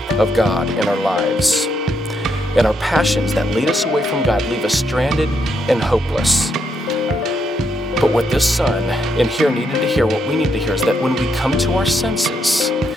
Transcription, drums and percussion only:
0.10 kick loud
0.10 ride medium
0.46 kick medium
0.46 ride medium
0.67 cross-stick soft
0.67 ride soft
0.82 cross-stick loud
0.82 hi-hat pedal medium
0.82 ride medium
1.18 ride medium
1.39 kick medium
1.39 ride soft
1.53 ride medium
1.88 kick medium
1.88 ride medium
2.25 cross-stick loud
2.25 hi-hat pedal soft
2.25 ride medium
2.60 kick medium
2.60 ride medium
2.96 kick loud
2.96 ride medium
3.32 ride medium
3.52 ride soft
3.67 cross-stick loud
3.67 hi-hat pedal soft
3.67 ride medium
4.04 ride medium
4.25 kick medium
4.39 ride medium
4.74 kick medium
4.74 ride medium
5.11 cross-stick loud
5.11 hi-hat pedal medium
5.11 ride medium
5.46 ride medium
5.68 ride soft
5.82 kick loud
5.82 ride medium
6.18 ride soft
6.41 cross-stick soft
6.54 cross-stick medium
6.54 hi-hat pedal medium
6.54 ride medium
6.90 ride medium
7.11 kick medium
7.25 ride medium
7.59 kick medium
7.59 ride medium
7.97 cross-stick loud
7.97 hi-hat pedal soft
7.97 ride medium
8.31 kick medium
8.31 ride medium
8.53 ride soft
8.67 kick medium
8.67 ride medium
9.03 cross-stick soft
9.03 ride medium
9.24 ride soft
9.39 cross-stick loud
9.39 hi-hat pedal soft
9.39 ride medium
9.75 ride medium
9.96 kick medium
10.10 ride medium
10.45 kick medium
10.45 ride medium
10.67 ride soft
10.82 cross-stick loud
10.82 hi-hat pedal medium
10.82 ride medium
11.17 ride medium
11.53 kick loud
11.53 ride medium
11.88 kick medium
11.88 ride medium
12.24 cross-stick medium
12.24 hi-hat pedal medium
12.24 ride medium
12.61 ride medium
12.82 kick medium
12.82 cross-stick soft
12.82 ride soft

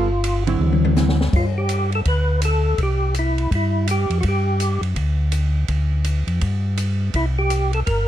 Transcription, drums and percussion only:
0.24 hi-hat pedal soft
0.24 ride medium
0.47 ride soft
0.61 mid tom soft
0.72 high tom soft
0.85 high tom medium
0.96 snare medium
0.96 hi-hat pedal soft
1.09 snare medium
1.21 snare medium
1.33 kick medium
1.33 crash medium
1.69 hi-hat pedal medium
1.69 ride medium
1.92 ride soft
2.05 kick soft
2.05 ride medium
2.42 hi-hat pedal medium
2.42 ride medium
2.78 kick soft
2.78 ride medium
3.14 hi-hat pedal soft
3.14 ride medium
3.38 ride soft
3.51 kick soft
3.51 ride medium
3.88 hi-hat pedal medium
3.88 ride medium
4.10 ride soft
4.23 kick soft
4.23 ride medium
4.60 hi-hat pedal medium
4.60 ride medium
4.83 ride soft
4.96 kick soft
4.96 ride medium
5.32 hi-hat pedal medium
5.32 ride medium
5.68 kick soft
5.68 ride medium
6.04 hi-hat pedal soft
6.04 ride medium
6.28 ride soft
6.41 kick soft
6.41 ride medium
6.77 hi-hat pedal medium
6.77 ride medium
7.14 kick soft
7.14 ride medium
7.50 hi-hat pedal medium
7.50 ride medium
7.73 ride soft
7.87 kick soft
7.87 ride medium

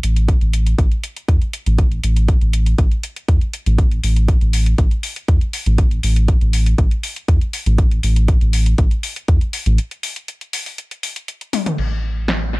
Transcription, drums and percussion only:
0.03 closed hi-hat medium
0.16 closed hi-hat soft
0.28 kick loud
0.28 closed hi-hat soft
0.41 closed hi-hat soft
0.53 closed hi-hat medium
0.67 closed hi-hat soft
0.78 kick loud
0.78 closed hi-hat soft
0.92 closed hi-hat soft
1.04 closed hi-hat medium
1.17 closed hi-hat soft
1.28 kick loud
1.28 closed hi-hat soft
1.42 closed hi-hat soft
1.53 closed hi-hat medium
1.66 closed hi-hat soft
1.78 kick loud
1.78 closed hi-hat soft
1.92 closed hi-hat soft
2.04 closed hi-hat medium
2.16 closed hi-hat soft
2.28 kick loud
2.28 closed hi-hat soft
2.41 closed hi-hat soft
2.53 closed hi-hat medium
2.66 closed hi-hat soft
2.78 kick loud
2.78 closed hi-hat soft
2.91 closed hi-hat soft
3.03 closed hi-hat medium
3.16 closed hi-hat soft
3.28 kick loud
3.28 closed hi-hat soft
3.41 closed hi-hat soft
3.53 closed hi-hat medium
3.66 closed hi-hat soft
3.78 kick loud
3.78 closed hi-hat soft
3.91 closed hi-hat soft
4.04 open hi-hat loud
4.16 closed hi-hat soft
4.28 kick loud
4.28 closed hi-hat soft
4.41 closed hi-hat soft
4.53 open hi-hat loud
4.66 closed hi-hat soft
4.78 kick loud
4.78 closed hi-hat soft
4.91 closed hi-hat soft
5.03 open hi-hat loud
5.16 closed hi-hat soft
5.28 kick loud
5.28 closed hi-hat soft
5.41 closed hi-hat soft
5.53 open hi-hat loud
5.66 closed hi-hat soft
5.78 kick loud
5.78 closed hi-hat soft
5.91 closed hi-hat soft
6.03 open hi-hat loud
6.16 closed hi-hat soft
6.28 kick loud
6.28 closed hi-hat soft
6.41 closed hi-hat soft
6.53 open hi-hat medium
6.66 closed hi-hat soft
6.78 kick loud
6.78 closed hi-hat soft
6.91 closed hi-hat soft
7.03 open hi-hat medium
7.16 closed hi-hat soft
7.28 kick loud
7.28 closed hi-hat soft
7.41 closed hi-hat soft
7.53 open hi-hat medium
7.66 closed hi-hat soft
7.78 kick loud
7.78 closed hi-hat soft
7.91 closed hi-hat soft
8.03 open hi-hat loud
8.16 closed hi-hat soft
8.28 kick loud
8.28 closed hi-hat soft
8.41 closed hi-hat soft
8.53 open hi-hat medium
8.66 closed hi-hat soft
8.78 kick loud
8.78 closed hi-hat soft
8.91 closed hi-hat soft
9.03 open hi-hat loud
9.16 closed hi-hat soft
9.28 kick loud
9.28 closed hi-hat soft
9.41 closed hi-hat soft
9.53 open hi-hat medium
9.66 closed hi-hat soft
9.78 closed hi-hat soft
9.91 closed hi-hat soft
10.03 open hi-hat loud
10.16 closed hi-hat soft
10.28 closed hi-hat soft
10.41 closed hi-hat soft
10.53 open hi-hat loud
10.66 open hi-hat medium
10.78 closed hi-hat soft
10.91 closed hi-hat soft
11.03 open hi-hat loud
11.16 closed hi-hat soft
11.28 closed hi-hat soft
11.41 closed hi-hat soft
11.53 open hi-hat loud
11.53 high tom medium
11.66 closed hi-hat soft
11.66 mid tom medium
11.78 crash medium
12.28 snare medium

